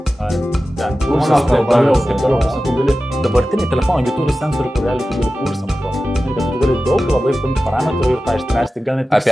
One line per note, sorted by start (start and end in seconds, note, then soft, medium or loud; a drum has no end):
0.05 kick medium
0.05 cross-stick medium
0.05 muted conga soft
0.05 maracas loud
0.20 0.38 F1 medium
0.29 0.41 C4 medium
0.29 0.41 F4 medium
0.29 0.40 G4 medium
0.29 closed hi-hat soft
0.29 muted conga soft
0.29 high conga medium
0.29 maracas medium
0.41 0.56 C4 soft
0.41 0.56 F4 medium
0.41 0.55 G4 medium
0.41 high conga medium
0.41 maracas soft
0.52 0.72 F1 loud
0.52 kick medium
0.52 cross-stick medium
0.52 high conga medium
0.52 maracas loud
0.64 high conga medium
0.64 maracas soft
0.77 0.92 F3 medium
0.77 0.92 C4 medium
0.77 0.92 G4 medium
0.77 muted steel-string acoustic guitar stroke medium
0.77 closed hi-hat soft
0.77 low conga medium
0.77 maracas medium
0.89 0.98 C2 medium
0.89 low conga medium
0.89 maracas soft
0.99 1.19 C2 medium
0.99 1.15 C4 medium
0.99 1.15 E4 medium
0.99 1.15 G4 medium
0.99 1.13 G4 medium
0.99 kick medium
0.99 cross-stick medium
0.99 maracas medium
1.13 1.24 A4 medium
1.24 1.36 C4 medium
1.24 1.36 E4 medium
1.24 1.46 G4 medium
1.24 1.34 G4 medium
1.24 closed hi-hat soft
1.24 muted conga soft
1.24 maracas medium
1.35 1.55 E2 medium
1.35 1.50 E4 soft
1.35 1.49 G4 medium
1.35 cross-stick medium
1.47 1.59 A4 medium
1.47 kick medium
1.47 maracas medium
1.59 1.73 G4 soft
1.59 1.82 G4 medium
1.71 1.90 C3 medium
1.71 cross-stick medium
1.71 closed hi-hat soft
1.71 maracas medium
1.83 1.93 A4 medium
1.94 2.22 C2 medium
1.94 2.06 G4 medium
1.94 kick medium
1.94 cross-stick medium
1.94 muted conga soft
1.94 high conga medium
1.94 maracas loud
2.07 2.29 A4 medium
2.17 2.30 C4 medium
2.17 2.30 E4 medium
2.17 2.29 G4 medium
2.17 closed hi-hat soft
2.17 maracas medium
2.30 2.57 C2 medium
2.30 2.44 E4 soft
2.30 2.52 G4 medium
2.30 2.43 G4 soft
2.41 kick medium
2.41 cross-stick medium
2.41 high conga medium
2.41 maracas medium
2.54 2.64 C5 medium
2.63 2.74 A1 medium
2.63 2.78 C4 medium
2.63 2.79 E4 medium
2.63 2.79 G4 medium
2.63 2.77 A4 medium
2.63 closed hi-hat soft
2.63 muted conga soft
2.63 high conga medium
2.63 maracas medium
2.77 2.87 B4 medium
2.88 3.24 C2 medium
2.88 3.00 C5 medium
2.88 kick medium
2.88 cross-stick medium
2.88 muted conga soft
2.88 maracas medium
3.01 3.11 D5 medium
3.11 3.23 C4 medium
3.11 3.24 E4 medium
3.11 3.22 G4 medium
3.11 3.23 C5 medium
3.11 closed hi-hat soft
3.11 muted conga soft
3.11 maracas medium
3.23 3.42 G2 medium
3.23 3.38 E4 soft
3.23 3.37 G4 medium
3.23 3.34 D5 medium
3.23 cross-stick medium
3.34 3.57 C5 medium
3.34 kick medium
3.34 maracas medium
3.47 3.61 E4 soft
3.47 3.60 G4 soft
3.58 3.76 E2 medium
3.58 3.70 D5 medium
3.58 closed hi-hat soft
3.58 maracas medium
3.71 3.81 C5 medium
3.81 4.00 C2 medium
3.81 3.93 A4 medium
3.81 kick medium
3.81 cross-stick medium
3.81 muted conga soft
3.81 low conga medium
3.81 maracas medium
3.94 4.04 G4 medium
4.03 4.16 C4 medium
4.03 4.17 E4 medium
4.03 4.17 G4 medium
4.03 4.17 A4 medium
4.03 closed hi-hat soft
4.03 maracas medium
4.17 4.35 C3 medium
4.17 4.32 E4 soft
4.17 4.31 G4 medium
4.17 4.27 C5 medium
4.28 4.40 A4 medium
4.28 kick medium
4.28 cross-stick medium
4.28 high conga medium
4.28 maracas medium
4.41 4.51 G4 medium
4.51 4.61 C2 medium
4.51 4.66 C4 medium
4.51 4.66 E4 medium
4.51 4.67 G4 medium
4.51 4.64 A4 medium
4.51 closed hi-hat soft
4.51 muted conga soft
4.51 maracas medium
4.65 4.74 G4 medium
4.75 4.93 G1 medium
4.75 4.89 G3 medium
4.75 4.90 B3 medium
4.75 4.90 D4 medium
4.75 4.90 G4 medium
4.75 muted clean electric guitar stroke medium
4.75 kick medium
4.75 cross-stick medium
4.75 maracas medium
4.88 4.98 A4 medium
4.98 5.11 G3 medium
4.98 5.11 B3 medium
4.98 5.11 D4 medium
4.98 5.21 G4 medium
4.98 5.11 G4 medium
4.98 closed hi-hat soft
4.98 muted conga soft
4.98 maracas medium
5.10 5.28 B1 medium
5.10 5.26 B3 soft
5.10 5.25 D4 soft
5.10 5.25 G4 medium
5.10 cross-stick medium
5.22 5.33 A4 medium
5.22 kick medium
5.22 maracas medium
5.35 5.49 B3 soft
5.35 5.48 D4 soft
5.35 5.56 G4 medium
5.35 5.48 G4 soft
5.45 5.63 G2 medium
5.45 cross-stick medium
5.45 closed hi-hat soft
5.45 maracas medium
5.69 5.97 G1 medium
5.69 5.80 G4 medium
5.69 kick medium
5.69 cross-stick medium
5.69 muted conga soft
5.69 high conga medium
5.69 maracas medium
5.82 6.04 A4 medium
5.92 6.05 G3 medium
5.92 6.04 B3 medium
5.92 6.03 D4 medium
5.92 6.02 G4 medium
5.92 closed hi-hat soft
5.92 maracas medium
6.03 6.31 G1 medium
6.03 6.18 B3 soft
6.03 6.17 D4 soft
6.03 6.17 G4 medium
6.03 6.27 G4 medium
6.15 kick medium
6.15 cross-stick medium
6.15 high conga medium
6.15 maracas medium
6.28 6.38 B4 medium
6.37 6.49 E1 medium
6.37 6.52 G3 medium
6.37 6.52 B3 medium
6.37 6.53 D4 medium
6.37 6.53 G4 medium
6.37 6.50 A4 medium
6.37 closed hi-hat soft
6.37 muted conga soft
6.37 high conga medium
6.52 6.62 B4 medium
6.60 7.00 F1 medium
6.60 6.76 F3 medium
6.60 6.76 C4 medium
6.60 6.76 F4 medium
6.60 6.76 G4 medium
6.60 6.74 C5 medium
6.60 kick medium
6.60 cross-stick medium
6.60 muted conga soft
6.60 maracas medium
6.74 6.85 D5 medium
6.84 6.97 F3 medium
6.84 6.96 C4 medium
6.84 6.96 F4 medium
6.84 6.97 C5 medium
6.84 muted steel-string acoustic guitar stroke medium
6.84 closed hi-hat soft
6.84 muted conga soft
6.84 maracas medium
6.97 7.16 C2 medium
6.97 7.11 C4 soft
6.97 7.11 F4 soft
6.97 7.11 G4 medium
6.97 7.08 D5 medium
6.97 cross-stick medium
7.09 7.31 C5 medium
7.09 kick medium
7.09 maracas medium
7.20 7.35 C4 soft
7.20 7.35 F4 soft
7.20 7.34 G4 medium
7.32 7.51 G1 medium
7.32 7.44 D5 medium
7.32 closed hi-hat soft
7.32 maracas medium
7.45 7.55 C5 medium
7.55 7.74 F1 medium
7.55 7.67 A4 medium
7.55 kick medium
7.55 cross-stick medium
7.55 muted conga soft
7.55 low conga medium
7.55 maracas medium
7.68 7.78 G4 medium
7.78 7.91 F3 medium
7.78 7.91 C4 medium
7.78 7.90 F4 medium
7.78 7.89 G4 medium
7.78 7.91 A4 medium
7.78 closed hi-hat soft
7.78 maracas medium
7.90 8.10 F2 medium
7.90 8.05 C4 soft
7.90 8.05 F4 soft
7.90 8.04 G4 medium
7.90 8.01 C5 medium
8.02 8.13 A4 medium
8.02 kick medium
8.02 cross-stick medium
8.02 high conga medium
8.02 maracas medium
8.14 8.24 G4 medium
8.25 8.36 F1 medium
8.25 8.40 F3 medium
8.25 8.41 C4 medium
8.25 8.41 F4 medium
8.25 8.41 G4 medium
8.25 8.37 A4 medium
8.25 closed hi-hat soft
8.25 muted conga soft
8.25 maracas medium
8.38 8.47 G4 medium
8.48 8.66 C2 medium
8.48 8.64 C4 medium
8.48 8.64 E4 medium
8.48 8.61 G4 medium
8.48 8.64 G4 medium
8.48 kick medium
8.48 cross-stick medium
8.48 muted conga soft
8.48 maracas medium
8.62 8.66 A4 medium